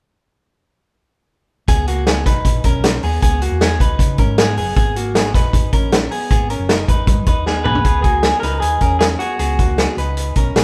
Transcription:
1.68 fingered electric bass C#2, clean electric guitar B3 G#4, kick, closed hi-hat
1.87 clean electric guitar A#3 F#4, closed hi-hat
2.07 clean electric guitar B3 G#4, snare, closed hi-hat
2.25 fingered electric bass B1, clean electric guitar D#4 B4, kick, snare, closed hi-hat
2.45 fingered electric bass A#1, kick, closed hi-hat
2.64 fingered electric bass B1, clean electric guitar C#4 A#4, kick, closed hi-hat
2.84 snare, closed hi-hat
3.03 fingered electric bass D#2, clean electric guitar B3 G#4, open hi-hat
3.22 fingered electric bass C#2, clean electric guitar B3 G#4, kick, closed hi-hat
3.42 clean electric guitar A#3 F#4, closed hi-hat
3.51 fingered electric bass E2
3.61 clean electric guitar B3 G#4, snare, closed hi-hat
3.80 fingered electric bass C#2, clean electric guitar D#4 B4, kick, closed hi-hat
3.99 fingered electric bass C#3, kick, closed hi-hat
4.18 fingered electric bass G#2, clean electric guitar C#4 A#4, kick, closed hi-hat
4.38 clean electric guitar B3 G#4, snare, closed hi-hat
4.57 fingered electric bass F#1, clean electric guitar B3 G#4, open hi-hat
4.76 fingered electric bass G#1, clean electric guitar B3 G#4, kick, closed hi-hat
4.96 clean electric guitar A#3 F#4, closed hi-hat
5.15 clean electric guitar B3 G#4, snare, closed hi-hat
5.34 fingered electric bass A#1, clean electric guitar D#4 B4, kick, snare, closed hi-hat
5.53 fingered electric bass G#1, kick, closed hi-hat
5.73 fingered electric bass A#1, clean electric guitar C#4 A#4, kick, closed hi-hat
5.92 snare, closed hi-hat
6.11 clean electric guitar B3 G#4, open hi-hat
6.30 fingered electric bass G#1, clean electric guitar B3 G#4, kick, closed hi-hat
6.50 clean electric guitar C#4 A#4, closed hi-hat
6.59 fingered electric bass F#1
6.69 clean electric guitar D#4 A#4, snare, closed hi-hat
6.88 fingered electric bass G#1, clean electric guitar D#4 B4, kick, closed hi-hat
7.07 fingered electric bass G#2, kick, closed hi-hat
7.26 fingered electric bass D#2, clean electric guitar D#4 B4, kick, closed hi-hat
7.46 clean electric guitar B3 G#4, snare
7.64 fingered electric bass B1, clean electric guitar B3 G#4 B4, mid tom
7.75 floor tom
7.85 fingered electric bass C#2, clean electric guitar B3 G#4, kick, closed hi-hat
8.02 clean electric guitar A#3 F#4 G#4, kick, closed hi-hat
8.23 clean electric guitar B3 G#4, snare, closed hi-hat
8.40 fingered electric bass C#2, clean electric guitar A#4 B4, snare, closed hi-hat
8.44 clean electric guitar D#4
8.60 fingered electric bass D#2, clean electric guitar G#4, closed hi-hat
8.81 fingered electric bass E2, clean electric guitar C#4 A#4, kick, closed hi-hat
8.99 clean electric guitar G#4, snare, closed hi-hat
9.19 clean electric guitar B3 F#4 G#4, closed hi-hat
9.39 fingered electric bass C#2, clean electric guitar B3 G#4, closed hi-hat
9.59 clean electric guitar A#3 F#4, kick, closed hi-hat
9.78 clean electric guitar B3 G#4, snare, closed hi-hat
9.97 fingered electric bass C#2, clean electric guitar D#4 B4, closed hi-hat
10.17 closed hi-hat
10.35 fingered electric bass B1, clean electric guitar C#4 A#4, kick, closed hi-hat
10.55 fingered electric bass A#1, clean electric guitar B3 G#4, snare, closed hi-hat

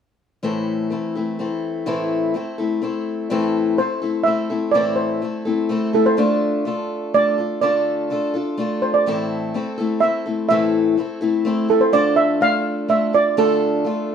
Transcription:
0.43 steel-string acoustic guitar A2 E3 A3 C4 E4 A4
0.90 steel-string acoustic guitar A3 C4 E4 A4
1.15 steel-string acoustic guitar A3 C4 E4 A4
1.39 steel-string acoustic guitar A3 C4 E4 A4
1.86 steel-string acoustic guitar A2 E3 A3 C4 E4 A4
2.34 steel-string acoustic guitar A3 C4 E4 A4
2.58 steel-string acoustic guitar A3 C4 E4 A4
2.82 steel-string acoustic guitar A3 C4 E4 A4
3.30 steel-string acoustic guitar A2 E3 A3 C4 E4 A4
3.78 steel-string acoustic guitar A3 C4 E4 A4, steel pan C5
4.02 steel-string acoustic guitar A3 C4 E4 A4
4.24 steel-string acoustic guitar A3 C4 E4, steel pan E5
4.28 steel-string acoustic guitar A4
4.50 steel-string acoustic guitar A3 C4 E4 A4
4.72 steel-string acoustic guitar A2 E3 A3 C4 E4, steel pan D5
4.76 steel-string acoustic guitar A4
4.96 steel pan C5
5.22 steel-string acoustic guitar A3 C4 E4 A4
5.45 steel-string acoustic guitar A3 C4 E4 A4
5.69 steel-string acoustic guitar A3 C4 E4 A4
5.93 steel-string acoustic guitar A3 C4 E4 A4, steel pan A4
6.06 steel pan C5
6.17 steel-string acoustic guitar D3 A3 D4 F4 A4
6.65 steel-string acoustic guitar A3 D4 F4 A4
7.14 steel-string acoustic guitar A3 D4 F4 A4, steel pan D5
7.38 steel-string acoustic guitar D4 F4 A4
7.61 steel-string acoustic guitar D3 A3 D4 F4 A4, steel pan D5
8.10 steel-string acoustic guitar A3 D4 F4 A4
8.34 steel-string acoustic guitar D4 F4 A4
8.58 steel-string acoustic guitar A3 D4 F4 A4
8.82 steel pan C5
8.94 steel pan D5
9.06 steel-string acoustic guitar A2 E3 A3 C4 E4 A4
9.54 steel-string acoustic guitar A3 C4 E4 A4
9.78 steel-string acoustic guitar A3 C4 E4 A4
10.00 steel-string acoustic guitar A3 C4 E4 A4, steel pan E5
10.26 steel-string acoustic guitar A3 C4 E4 A4
10.49 steel-string acoustic guitar A2 E3 A3 C4 E4 A4, steel pan E5
10.97 steel-string acoustic guitar A3 C4 E4 A4
11.21 steel-string acoustic guitar A3 C4 E4 A4
11.45 steel-string acoustic guitar A3 C4 E4 A4
11.69 steel-string acoustic guitar A3 C4 E4 A4, steel pan A4
11.81 steel pan C5
11.93 steel-string acoustic guitar D3 A3 D4 F4 A4, steel pan D5
12.16 steel pan E5
12.41 steel-string acoustic guitar A3 D4 F4 A4, steel pan F5
12.88 steel-string acoustic guitar A3 D4 F4 A4, steel pan E5
13.13 steel-string acoustic guitar D4 F4 A4, steel pan D5
13.37 steel-string acoustic guitar D3 A3 D4 F4 A4, steel pan A4
13.85 steel-string acoustic guitar A3 D4 F4 A4

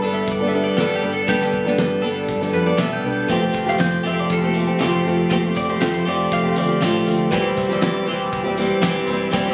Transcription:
Already playing: tonewheel organ A4 D5 G5 B5, mandolin A5
0.02 fingered electric bass G1, steel-string acoustic guitar G3 B3 D4 A4
0.13 mandolin E5
0.28 fingered electric bass G1, mandolin D5, kick, closed hi-hat
0.40 steel-string acoustic guitar B3 D4 A4
0.48 mandolin E5
0.52 steel-string acoustic guitar G3 B3 D4 A4
0.63 mandolin D5
0.77 fingered electric bass G1, steel-string acoustic guitar G3 B3 D4 A4, mandolin A4, snare, closed hi-hat
0.95 mandolin G4
1.01 fingered electric bass G1, steel-string acoustic guitar G3 B3 D4 A4
1.13 mandolin A4
1.27 fingered electric bass G1, steel-string acoustic guitar G3 B3 D4 A4, mandolin G4, kick, closed hi-hat
1.39 steel-string acoustic guitar B3 D4 A4, snare
1.43 mandolin G4
1.53 fingered electric bass G1, kick
1.65 steel-string acoustic guitar B3 D4 A4, snare
1.76 fingered electric bass G1, steel-string acoustic guitar G3 B3 D4 A4, snare, closed hi-hat
2.02 fingered electric bass G1, steel-string acoustic guitar G3 B3 D4 A4
2.28 fingered electric bass G1, kick, closed hi-hat
2.41 steel-string acoustic guitar B3 D4 A4, snare
2.52 fingered electric bass F2, steel-string acoustic guitar G3 B3 D4 A4, mandolin B4
2.66 steel-string acoustic guitar B3 D4 A4, mandolin D5
2.78 fingered electric bass B1, steel-string acoustic guitar G3 B3 D4 A4, mandolin E5, snare, closed hi-hat
2.92 mandolin G5
3.03 fingered electric bass B1, steel-string acoustic guitar G3 B3 D4 A4
3.28 fingered electric bass F1, steel-string acoustic guitar F3 A3 C4 G4, tonewheel organ F5 C6, kick, closed hi-hat, tambourine
3.42 steel-string acoustic guitar A3 C4 G4
3.53 fingered electric bass F1, kick, tambourine
3.66 steel-string acoustic guitar A3 C4 G4, mandolin F5, snare
3.78 fingered electric bass F1, steel-string acoustic guitar F3 A3 C4 G4, mandolin G5, snare, closed hi-hat, tambourine
4.04 fingered electric bass F1, steel-string acoustic guitar F3 A3 C4 G4, mandolin E5
4.19 mandolin D5
4.30 fingered electric bass F1, mandolin F4 A4, kick, closed hi-hat
4.41 steel-string acoustic guitar A3 C4 G4
4.54 steel-string acoustic guitar F3 A3 C4 G4, tambourine
4.67 steel-string acoustic guitar A3 C4 G4
4.79 fingered electric bass F1, steel-string acoustic guitar F3 A3 C4 G4, snare, closed hi-hat, tambourine
5.05 fingered electric bass F1, steel-string acoustic guitar F3 A3 C4 G4
5.30 fingered electric bass F1, steel-string acoustic guitar F3 A3 C4 G4, kick, closed hi-hat, tambourine
5.43 steel-string acoustic guitar A3 C4 G4
5.55 fingered electric bass F1, mandolin D5, kick, tambourine
5.69 steel-string acoustic guitar A3 C4 G4, mandolin C5
5.80 fingered electric bass F1, steel-string acoustic guitar F3 A3 C4 G4, mandolin G4, snare, closed hi-hat, tambourine
5.94 mandolin C5
6.05 fingered electric bass F1, steel-string acoustic guitar F3 A3 C4 G4, mandolin D5
6.09 clean electric guitar F3
6.32 fingered electric bass F1, mandolin F5, kick, closed hi-hat
6.43 steel-string acoustic guitar A3 C4 G4
6.55 fingered electric bass D2, steel-string acoustic guitar F3 A3 C4 G4, mandolin D5 F5, tambourine
6.68 steel-string acoustic guitar A3 C4 G4
6.81 fingered electric bass A1, steel-string acoustic guitar F3 A3 C4 G4, snare, closed hi-hat, tambourine
7.06 fingered electric bass D2, steel-string acoustic guitar F3 A3 C4 G4, tambourine
7.30 fingered electric bass E1, steel-string acoustic guitar E3 G3 C4 G4, tonewheel organ C5 E5 G5 E6, kick, closed hi-hat, tambourine
7.44 steel-string acoustic guitar G3 C4 G4
7.57 fingered electric bass E1, kick, tambourine
7.69 steel-string acoustic guitar G3 C4 G4, snare
7.81 fingered electric bass E1, steel-string acoustic guitar E3 G3 C4 G4, snare, closed hi-hat, tambourine
8.06 fingered electric bass E1, steel-string acoustic guitar E3 G3 C4 G4
8.11 clean electric guitar E3
8.33 fingered electric bass E1, kick, closed hi-hat
8.44 steel-string acoustic guitar G3 C4 G4
8.57 steel-string acoustic guitar E3 G3 C4 G4, tambourine
8.82 fingered electric bass E1, steel-string acoustic guitar E3 G3 C4 G4, snare, closed hi-hat, tambourine
9.07 fingered electric bass E1, steel-string acoustic guitar E3 G3 C4 G4, tambourine
9.31 fingered electric bass E1, steel-string acoustic guitar E3 G3 C4 G4, tonewheel organ A5, kick, closed hi-hat, tambourine
9.45 steel-string acoustic guitar G3 C4 G4, snare

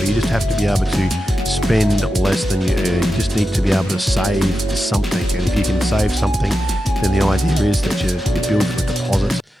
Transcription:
Already playing: tine electric piano A3 E4 F#4 G#4 C#5, soft synth lead C#5
0.06 analog synth bass F#1, snare, closed hi-hat, shaker
0.12 tine electric piano A3 E4 F#4
0.17 tine electric piano G#4 E5
0.23 soft synth lead E5, snare, closed hi-hat
0.32 snare
0.41 kick, closed hi-hat, shaker
0.51 snare, shaker
0.58 soft synth lead F#5, closed hi-hat
0.68 closed hi-hat
0.76 analog synth bass F#1, kick, closed hi-hat, shaker
0.84 tine electric piano A3 E4 F#4 G#4 C#5, snare
0.93 soft synth lead G#5, snare, closed hi-hat
1.11 analog synth bass F#2, snare, closed hi-hat, shaker
1.27 tine electric piano A3 E4 F#4 G#4 C#5, soft synth lead F#5, kick, closed hi-hat
1.38 snare
1.46 analog synth bass F#1, closed hi-hat, shaker
1.52 tine electric piano A3 E4 F#4, closed hi-hat
1.57 tine electric piano G#4 E5
1.63 soft synth lead E5, snare, closed hi-hat
1.73 snare
1.81 closed hi-hat, shaker
1.90 snare, shaker
1.98 analog synth bass F#1, soft synth lead C#5, closed hi-hat
2.15 kick, closed hi-hat, shaker
2.23 tine electric piano A3 E4 F#4 G#4 C#5, snare
2.33 soft synth lead B4, snare, closed hi-hat, open hi-hat
2.42 kick, snare
2.50 closed hi-hat, shaker
2.60 snare
2.66 analog synth bass F#1, tine electric piano A3 E4 F#4 G#4 C#5, soft synth lead C#5, kick, closed hi-hat
2.77 snare
2.85 analog synth bass F#1, soft synth lead C#5, snare, closed hi-hat, shaker
2.91 tine electric piano A3 E4 F#4
2.96 tine electric piano G#4 E5
3.03 snare, closed hi-hat
3.12 snare
3.20 kick, closed hi-hat, shaker
3.30 snare, shaker
3.38 soft synth lead B4, closed hi-hat
3.47 closed hi-hat
3.55 analog synth bass F#1, kick, closed hi-hat, shaker
3.63 tine electric piano A3 E4 F#4 G#4 C#5, snare
3.72 snare, closed hi-hat
3.90 analog synth bass F#2, soft synth lead C#5, snare, closed hi-hat, shaker
4.06 tine electric piano A3 E4 F#4 G#4 C#5, kick, closed hi-hat
4.17 snare
4.24 analog synth bass F#1, closed hi-hat, shaker
4.31 tine electric piano A3 E4 F#4, closed hi-hat
4.36 tine electric piano G#4 E5
4.42 snare, closed hi-hat
4.51 snare
4.59 closed hi-hat, shaker
4.69 snare, shaker
4.77 closed hi-hat
4.94 kick, closed hi-hat, shaker
5.03 snare
5.11 snare, closed hi-hat, open hi-hat
5.20 tine electric piano A3 E4 F#4 G#4 C#5, kick, snare
5.29 analog synth bass E1, closed hi-hat, shaker
5.38 snare
5.45 analog synth bass B1, tine electric piano B3 D4 F#4 A4 C#5, soft synth lead D5, kick, closed hi-hat
5.56 snare
5.64 analog synth bass B1, snare, closed hi-hat, shaker
5.71 tine electric piano B3 D4 F#4
5.75 tine electric piano A4 D5
5.81 soft synth lead F#5, snare, closed hi-hat
5.91 snare
5.99 kick, closed hi-hat, shaker
6.09 snare, shaker
6.16 soft synth lead G#5, closed hi-hat
6.27 closed hi-hat
6.34 analog synth bass B1, kick, closed hi-hat, shaker
6.42 tine electric piano B3 D4 F#4 A4 C#5, snare
6.52 soft synth lead A5, snare, closed hi-hat
6.69 analog synth bass F#1, snare, closed hi-hat, shaker
6.85 tine electric piano B3 D4 F#4 A4 C#5, soft synth lead G#5, kick, closed hi-hat
6.96 snare
7.04 analog synth bass B1, closed hi-hat, shaker
7.10 tine electric piano B3 D4 F#4
7.14 tine electric piano A4 D5, closed hi-hat
7.21 soft synth lead F#5, snare, closed hi-hat
7.31 snare
7.38 closed hi-hat, shaker
7.48 snare, shaker
7.56 analog synth bass B1, soft synth lead D5, closed hi-hat
7.74 kick, closed hi-hat, shaker
7.82 tine electric piano B3 D4 F#4 A4 C#5, snare
7.91 soft synth lead C#5, snare, closed hi-hat, open hi-hat
8.00 kick, snare
8.09 closed hi-hat, shaker
8.18 snare
8.24 analog synth bass B1, tine electric piano B3 D4 F#4 A4 C#5, soft synth lead D5, kick, closed hi-hat
8.36 snare
8.43 analog synth bass B1, soft synth lead D5, snare, closed hi-hat, shaker
8.50 tine electric piano B3 D4 F#4
8.55 tine electric piano A4 D5
8.61 snare, closed hi-hat
8.69 snare
8.78 kick, closed hi-hat, shaker
8.88 snare, shaker
8.96 soft synth lead C#5, closed hi-hat
9.05 closed hi-hat
9.13 analog synth bass B1, kick, snare, closed hi-hat, shaker
9.21 tine electric piano B3 D4 F#4 A4 C#5
9.31 snare, closed hi-hat

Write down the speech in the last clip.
You just have to be able to spend less than you earn. You just need to be able to save something. And if you can save something, then the idea is that you, you build for a deposit.